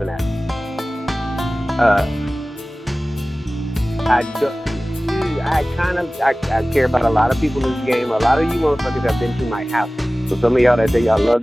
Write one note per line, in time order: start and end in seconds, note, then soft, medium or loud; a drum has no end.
0.00 0.16 A1 loud
0.00 0.19 A2 medium
0.00 1.98 E3 medium
0.00 0.17 C4 medium
0.00 0.16 E4 medium
0.05 shaker soft
0.19 0.47 A1 medium
0.19 1.08 A2 medium
0.19 1.93 C4 loud
0.19 0.50 E4 medium
0.19 kick loud
0.19 ride medium
0.19 shaker medium
0.35 shaker soft
0.49 0.80 C4 medium
0.49 0.79 E4 medium
0.49 kick medium
0.49 ride medium
0.65 shaker soft
0.79 2.01 E4 medium
0.79 1.06 A4 loud
0.79 ride medium
0.79 shaker medium
0.94 shaker soft
1.08 1.65 A1 medium
1.08 1.39 A2 medium
1.08 1.39 G4 loud
1.08 snare medium
1.08 ride medium
1.38 1.67 B2 medium
1.38 1.69 F4 medium
1.38 ride medium
1.38 shaker medium
1.68 1.96 C2 medium
1.68 1.97 C3 medium
1.68 1.99 E4 medium
1.68 ride medium
1.98 2.26 D2 medium
1.98 2.86 D3 medium
1.98 2.53 D4 loud
1.98 3.43 D4 medium
1.98 2.57 A4 medium
1.98 kick loud
1.98 ride medium
1.98 shaker medium
2.13 shaker soft
2.27 3.73 F4 medium
2.27 kick medium
2.27 ride medium
2.56 2.84 E4 medium
2.56 3.73 A4 medium
2.56 ride medium
2.56 shaker medium
2.72 shaker soft
2.86 3.43 D2 medium
2.86 3.16 D3 medium
2.86 3.47 F4 loud
2.86 snare medium
2.86 ride medium
3.16 3.46 C3 medium
3.16 ride medium
3.16 shaker medium
3.45 3.74 B1 medium
3.45 3.76 B2 medium
3.45 3.76 D4 loud
3.45 ride soft
3.75 4.04 A1 medium
3.75 4.63 A2 medium
3.75 5.52 E4 loud
3.75 5.85 E4 medium
3.75 kick loud
3.75 ride medium
3.75 shaker medium
3.90 shaker soft
3.99 4.06 D4 medium
4.06 4.21 A3 medium
4.06 4.34 E4 medium
4.06 kick medium
4.06 ride soft
4.21 4.35 B3 soft
4.21 shaker soft
4.35 5.51 B3 medium
4.35 5.12 E4 medium
4.35 ride medium
4.35 shaker medium
4.50 shaker soft
4.65 5.22 A1 medium
4.65 4.95 A2 medium
4.65 snare medium
4.65 ride medium
4.95 5.24 G2 medium
4.95 ride medium
4.95 shaker medium
5.08 5.24 G4 medium
5.22 5.53 B1 medium
5.22 5.54 F2 medium
5.22 5.45 A4 loud
5.22 ride soft
5.46 5.51 A4 medium
5.52 5.82 E1 medium
5.52 7.33 E2 medium
5.52 6.15 E4 loud
5.52 6.97 B4 loud
5.52 kick medium
5.52 ride medium
5.52 shaker medium
5.56 6.14 G#4 medium
5.69 shaker soft
5.84 7.29 E4 medium
5.84 kick medium
5.84 ride medium
5.84 shaker soft
5.99 shaker soft
6.13 6.44 G#4 loud
6.13 7.29 G#4 medium
6.13 ride medium
6.13 shaker loud
6.42 6.99 E1 medium
6.42 9.11 E3 medium
6.42 7.03 E4 loud
6.42 snare medium
6.42 ride medium
6.42 shaker soft
6.58 shaker soft
6.72 ride medium
6.72 shaker loud
6.87 shaker soft
7.01 7.30 G#1 medium
7.01 7.29 B3 medium
7.01 7.30 D4 loud
7.01 ride medium
7.01 shaker soft
7.30 7.60 A1 medium
7.30 8.78 A2 medium
7.30 9.11 C4 loud
7.30 kick medium
7.30 ride medium
7.30 shaker medium
7.34 7.91 G4 medium
7.46 shaker soft
7.61 7.93 C4 medium
7.61 9.08 E4 medium
7.61 kick medium
7.61 ride medium
7.76 shaker soft
7.90 9.07 G4 medium
7.90 8.23 A4 loud
7.90 ride medium
7.90 shaker medium
8.05 shaker soft
8.20 8.77 A1 medium
8.20 8.50 F2 medium
8.20 8.50 G4 loud
8.20 snare medium
8.20 ride medium
8.49 8.80 G2 medium
8.49 8.82 A4 medium
8.49 ride medium
8.49 shaker loud
8.79 9.09 A1 medium
8.79 9.09 A2 medium
8.79 9.11 G4 loud
8.79 ride soft
9.09 9.38 B1 medium
9.09 10.84 B2 medium
9.09 9.68 D#4 loud
9.09 9.39 D#4 medium
9.09 10.54 F#4 medium
9.09 kick loud
9.09 ride medium
9.09 shaker loud
9.25 shaker soft
9.39 9.69 D#4 medium
9.39 kick medium
9.39 ride soft
9.54 shaker soft
9.68 10.60 D#4 loud
9.68 10.85 D#4 medium
9.68 ride medium
9.68 shaker loud
9.84 shaker soft
9.98 10.56 B1 medium
9.98 10.85 F#3 medium
9.98 snare medium
9.98 ride medium
10.27 ride medium
10.27 shaker loud
10.58 10.87 B1 medium
10.58 11.34 A3 medium
10.58 10.90 C#4 medium
10.58 ride soft
10.87 11.16 E2 medium
10.87 11.34 E2 medium
10.87 11.34 D4 loud
10.87 11.34 E4 medium
10.87 kick medium
10.87 ride medium
10.87 shaker loud
11.02 shaker soft
11.17 11.34 D4 medium
11.17 kick medium
11.17 ride medium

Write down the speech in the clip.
an actor. Uh, I do, I kind of I, I care about a lot of people in this game. A lot of you motherfuckers have been to my house. So some of y'all that say y'all love